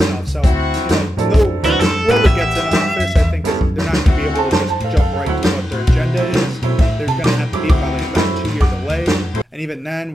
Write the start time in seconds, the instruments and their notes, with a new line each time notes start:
0.00 fingered electric bass F#2, snare
0.27 fingered electric bass C#2, closed hi-hat
0.42 fingered electric bass D2, horn section C4 E4 F#4, kick, closed hi-hat
0.74 snare, closed hi-hat
0.89 fingered electric bass F#2, snare, closed hi-hat
1.17 fingered electric bass A2, upright piano F#3 C4 D4 E4 A4, closed hi-hat
1.34 fingered electric bass F#2, kick, closed hi-hat
1.63 fingered electric bass D2, upright piano F#3 C4 D4 E4 B4, overdriven electric guitar F#4, snare, closed hi-hat
1.79 fingered electric bass F#2, overdriven electric guitar A4, snare, closed hi-hat
2.08 fingered electric bass A2, upright piano G3 B3 C#4 E4 A4, horn section C4 E4 A4, overdriven electric guitar B4, closed hi-hat
2.24 fingered electric bass A1, horn section B3 C#4 G4, overdriven electric guitar E5, kick, closed hi-hat
2.42 overdriven electric guitar E5
2.55 snare, closed hi-hat
2.71 fingered electric bass G2, snare, closed hi-hat
2.99 fingered electric bass F#2, closed hi-hat
3.16 fingered electric bass E2, kick, snare, closed hi-hat
3.44 fingered electric bass G2, upright piano G3 B3 C#4 E4 A4, snare, closed hi-hat
3.61 fingered electric bass F#2, kick
3.78 snare
3.88 fingered electric bass D2
3.93 snare
4.06 fingered electric bass D2, horn section C4 E4 F#4, kick, ride
4.34 upright piano C5 G#5, ride
4.38 upright piano A5
4.51 fingered electric bass F#2, upright piano C5 A5, snare, ride
4.69 upright piano C5 A5
4.80 fingered electric bass A2, upright piano A4, ride
4.84 upright piano F5
4.97 fingered electric bass F#2, upright piano A4 F5, kick, ride
5.13 upright piano A4 F5
5.25 fingered electric bass D2, upright piano F#3 A3 C4 E4, ride
5.29 upright piano F#5
5.43 fingered electric bass F#2, snare, ride
5.71 fingered electric bass A2, horn section E4 F#4 C5, ride
5.87 fingered electric bass B2, kick, ride
6.17 upright piano F#3 A3 C4 E4, ride
6.33 fingered electric bass C3, snare, ride
6.62 fingered electric bass B2, upright piano F#3 A3 C4 E4, ride
6.78 fingered electric bass A2, upright piano E5, kick, snare, ride
7.07 fingered electric bass C3, upright piano A5, ride
7.23 fingered electric bass B2, upright piano D6, snare, ride
7.52 fingered electric bass G2, upright piano F#3 A3 C4 E4 D6, ride
7.69 fingered electric bass D2, horn section C4 E4 F#4, upright piano D6, kick, ride
7.99 snare, ride
8.15 fingered electric bass F#2, upright piano F#3 A3 C4 E4 B5, snare, ride
8.44 fingered electric bass A2, snare, ride
8.60 fingered electric bass F#2, upright piano F#5 D6, kick, snare, ride
8.89 fingered electric bass D2, ride
9.06 fingered electric bass F#2, snare, ride
9.34 fingered electric bass A2, upright piano F#3 A3 C4 F#4, horn section E4 A4 C5, ride